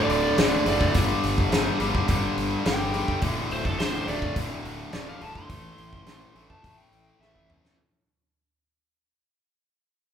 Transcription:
Already playing: D2 A2 D3
0.09 D1 D5, open hi-hat
0.37 D1 D2 A2 D3 D5, snare, open hi-hat
0.66 F#1 D2 A2 D3, open hi-hat
0.81 kick
0.94 G1 G2 D3 G3, kick, open hi-hat
1.23 G1, open hi-hat
1.38 kick
1.51 G1 G2 D3 G3, snare, open hi-hat
1.79 G1 G2 D3 G3, open hi-hat
1.95 kick
2.07 G1 G2 D3 G3, kick, open hi-hat
2.37 G1, open hi-hat
2.64 G1 G2 D3 G3 G5, snare, open hi-hat
2.92 G2 D3 G3, open hi-hat
3.08 kick
3.21 D1 D2 A2 D3, kick, open hi-hat
3.50 D1 C5, open hi-hat
3.65 A4, kick
3.78 D1 D2 A2 D3 C5, snare, open hi-hat
4.07 D1 D2 A2 D3 D5, open hi-hat
4.22 kick
4.36 D1 D2 A2 D3, kick, open hi-hat
4.64 D1, open hi-hat
4.92 D1 D2 A2 D3 D5, snare, open hi-hat
5.09 F5
5.21 D1 D2 A2 D3 A5, open hi-hat
5.34 C6, kick
5.49 A1 A2 E3 A3, kick, open hi-hat
5.78 A1, open hi-hat
5.93 kick
6.06 A1 A2 E3 A3, snare, open hi-hat
6.35 A1 A2 E3 A3, open hi-hat
6.50 A5, kick
6.63 A1 A2 E3 A3, kick, open hi-hat
6.78 G5
6.92 A1, open hi-hat
7.19 A1 A2 E3 A3 E5, snare
7.36 kick
7.49 A2 E3 A3, mid tom
7.65 snare

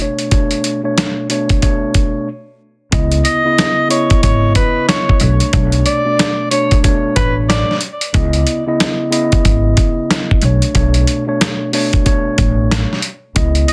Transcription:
0.00 B2 A3 D4 C#5
0.19 closed hi-hat
0.31 B2 A3 D4 C#5, kick, closed hi-hat
0.51 closed hi-hat
0.64 closed hi-hat
0.83 B2 A3 D4 C#5
0.98 snare, closed hi-hat
1.29 B2 A3 D4 C#5, closed hi-hat
1.49 kick, closed hi-hat
1.61 B2 A3 D4 C#5, kick, closed hi-hat
1.94 kick, closed hi-hat
2.91 C#2 C#3 B3 E4 D#5, kick, closed hi-hat
3.12 closed hi-hat
3.25 D#5, closed hi-hat
3.44 C#3 B3 E4 D#5
3.58 snare, closed hi-hat
3.88 C#3 B3 E4 C#5 D#5, closed hi-hat
4.10 kick, closed hi-hat
4.23 G#1 C#5, kick, closed hi-hat
4.55 B4, kick, closed hi-hat
4.88 C#5, snare, closed hi-hat
5.09 kick
5.20 B1 B2 A3 D4 C#5, closed hi-hat
5.40 closed hi-hat
5.53 B1 B2 A3 D4 C#5, kick, closed hi-hat
5.72 closed hi-hat
5.86 D5, closed hi-hat
6.05 B2 A3 D4 D5
6.19 snare, closed hi-hat
6.51 B2 A3 D4 C#5, closed hi-hat
6.71 kick, closed hi-hat
6.83 B2 A3 D4 C#5, kick, closed hi-hat
7.16 A1 B4, kick, closed hi-hat
7.49 D5, snare, closed hi-hat
7.71 snare
7.81 closed hi-hat
8.01 closed hi-hat
8.13 C#2 C#3 B3 E4 D#5, kick, closed hi-hat
8.33 closed hi-hat
8.47 closed hi-hat
8.66 C#3 B3 E4 D#5
8.80 snare, closed hi-hat
9.10 C#3 B3 E4 D#5, closed hi-hat
9.32 kick, closed hi-hat
9.45 G#1, kick, closed hi-hat
9.77 kick, closed hi-hat
10.11 snare, closed hi-hat
10.31 kick
10.42 B1 B2 A3 D4 C#5, closed hi-hat
10.62 closed hi-hat
10.74 B1 B2 A3 D4 C#5, kick, closed hi-hat
10.94 closed hi-hat
11.07 closed hi-hat
11.26 B2 A3 D4 C#5
11.41 snare, closed hi-hat
11.72 B2 A3 D4 C#5, open hi-hat
11.93 kick, closed hi-hat
12.04 B2 A3 D4 C#5, kick, closed hi-hat
12.38 A1, kick, closed hi-hat
12.71 snare, closed hi-hat
12.93 snare
13.02 closed hi-hat
13.35 C#2 C#3 B3 E4 D#5, kick, closed hi-hat
13.55 closed hi-hat
13.68 D#5, closed hi-hat

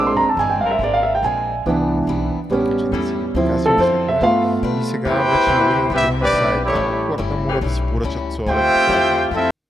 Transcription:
Already playing: A#1 A#2 G#3 C4 D4
0.00 C4 D4
0.07 C6
0.17 A#5
0.24 muted upright bass stroke
0.29 A5
0.37 G1 A#2 G#3 C4 D4 G#5
0.50 G5
0.61 F5
0.65 G#3 C4 D4 A#4
0.71 E5
0.79 G#1 A#2 G#3 C4
0.83 D4 D5
0.94 F5
1.03 E5
1.15 G5
1.23 A#1 A#2 G#3 C4 D4 G#5
1.66 C2 C3 E3 G3 B3 D4 E4
2.07 B1 C3 G3 B3 E4
2.36 muted upright bass stroke
2.50 A1 A2 G3 B3 C#4
2.55 E4
2.92 E2 A2 G3 C#4 E4 A4
3.35 D2 D3 F3 C4 E4 F4 A4
3.65 F3 C4 D4 A4
3.77 F2 D3 C4 F4 A4 C5
4.08 E5
4.21 G2 G3 A3 B3 D4 F4 B4 F5
4.63 B2 G3 D4 F4 B4
5.05 E2 B2 C3 E3 G3 B3 E4 G4
5.09 E4 B4 C5 G5
5.34 muted upright bass stroke
5.47 D2 C3 E3 G3 B3 C4 E4 G4
5.89 C2 C3 G3 B3 E4 G4
5.93 C4 B4 E5
6.20 G3 C4 D4 G4 B4 D5
6.33 B1 C3 G3 B3 E4
6.62 E3 G3 A3 C#4 E4 G4 C#5
6.74 A1 A2 G3 C#4 E4
7.18 G1 A2 G3 C#4 E4
7.49 E3 A3 C#4 G4
7.61 B1 A2 G3 C#4 E4
8.03 C#2 A2 G3 C#4 E4
8.46 D2 D3 G3 A3 C4 F4 G4 C5 E5 G5
8.76 muted upright bass stroke
8.87 E2 D3 F3 C4 E4 G4
8.91 G3 C4 F4
9.31 F2 D3 G3 A3 C4 E4 A4 E5
9.35 F4

